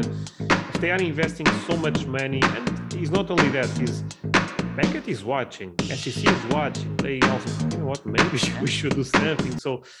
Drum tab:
CC |----------------|----------------|----------------|x---------------|
HH |x-x-x-x-x-x-x-ox|x-x-x-x-x-x-x-ox|x-x-xxx---------|x-x-x-x-x-x-x-ox|
CP |----x-------x---|----x-------x---|----x-----------|----x-------x---|
SD |----o-------o---|----o-------o---|----o---o-------|----o-------o---|
BD |------o---o---o-|o-----o---o-----|------o-o-------|o-----o---o-----|

CC |----------------|
HH |x-x-x-x-x-x-x-ox|
CP |----x-------x---|
SD |----o-------o---|
BD |------o---o---o-|